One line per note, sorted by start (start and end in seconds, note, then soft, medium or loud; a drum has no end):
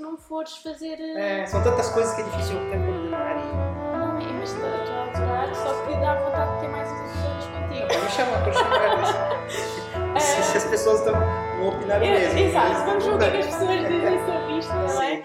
1.51 3.99 A2 soft
1.51 2.09 A4 medium
1.51 tabla na medium
1.51 tabla ge medium
1.93 tabla na medium
2.15 2.76 E3 soft
2.33 2.77 G4 medium
2.33 tabla tin medium
2.33 tabla ge medium
2.73 4.60 E3 soft
2.73 2.98 F#4 medium
2.73 tabla tin medium
2.73 tabla ge medium
2.96 3.17 E4 medium
3.13 3.54 D4 medium
3.13 tabla na medium
3.37 5.84 E2 medium
3.53 tabla tin medium
3.53 tabla ge medium
3.57 3.74 C#4 medium
3.76 3.97 D4 medium
3.94 4.14 E4 medium
3.94 tabla na medium
4.00 6.45 A2 medium
4.17 4.39 E4 medium
4.34 4.58 G4 medium
4.34 tabla te medium
4.44 tabla te medium
4.53 4.95 A4 medium
4.53 tabla ke medium
4.60 5.22 E3 medium
4.60 tabla te medium
4.73 tabla tin medium
5.14 5.38 F#4 medium
5.14 tabla na medium
5.14 tabla ge medium
5.22 7.05 E3 soft
5.36 5.58 G4 medium
5.54 5.88 A4 medium
5.54 tabla na medium
5.85 8.31 E2 medium
5.85 5.97 D5 medium
5.93 6.37 C#5 medium
5.93 tabla tin medium
5.93 tabla ge medium
6.34 6.95 A4 medium
6.34 tabla na medium
6.34 tabla ge medium
6.46 8.94 A2 medium
6.74 tabla na medium
7.05 7.68 E3 medium
7.15 tabla tin medium
7.15 tabla ge medium
7.55 tabla tin medium
7.55 tabla ge medium
7.68 9.55 E3 medium
7.75 7.95 C#5 medium
7.94 8.01 D5 medium
7.94 tabla na medium
7.99 8.08 E5 medium
8.06 8.14 D5 medium
8.15 8.37 B4 medium
8.31 10.75 E2 medium
8.31 tabla tin medium
8.31 tabla ge medium
8.35 8.58 C#5 medium
8.54 8.78 E5 medium
8.54 tabla na medium
8.66 tabla ke medium
8.75 8.97 D5 medium
8.75 tabla na medium
8.94 11.11 A2 medium
8.94 9.15 E5 medium
9.14 9.36 D5 medium
9.14 tabla na medium
9.35 9.54 B4 medium
9.54 10.15 E3 medium
9.54 9.74 A4 medium
9.54 tabla tin medium
9.94 10.17 F#4 medium
9.94 tabla na medium
9.94 tabla ge medium
10.15 11.74 E3 soft
10.15 10.38 G4 medium
10.35 10.77 A4 medium
10.35 tabla na medium
10.74 12.96 E2 medium
10.74 11.14 C#5 medium
10.74 tabla te medium
10.84 tabla te medium
10.94 tabla ke soft
11.05 tabla te medium
11.12 13.57 A2 medium
11.12 11.70 A4 medium
11.12 tabla na medium
11.12 tabla ge medium
11.54 tabla te medium
11.64 tabla te medium
11.74 12.37 E3 medium
11.74 tabla ke medium
11.83 tabla te medium
11.93 12.35 G4 medium
11.93 tabla tin medium
11.93 tabla ge medium
12.12 tabla na medium
12.22 tabla ke medium
12.31 12.52 F#4 medium
12.31 tabla tin medium
12.31 tabla ge medium
12.37 14.20 E3 soft
12.52 12.75 E4 medium
12.72 13.13 D4 medium
12.72 tabla na medium
12.97 15.00 E2 medium
13.12 13.34 C#4 medium
13.12 tabla tin medium
13.12 tabla ge medium
13.33 13.53 D4 medium
13.52 13.71 E4 medium
13.52 tabla na medium
13.58 15.00 A2 medium
13.71 13.90 E4 medium
13.91 14.14 G4 medium
13.91 tabla na medium
14.12 14.52 A4 medium
14.20 14.78 E3 medium
14.31 tabla tin medium
14.51 tabla na medium
14.70 14.93 F#4 medium
14.70 tabla na medium
14.70 tabla ge medium
14.78 15.00 E3 medium
14.92 15.00 G4 medium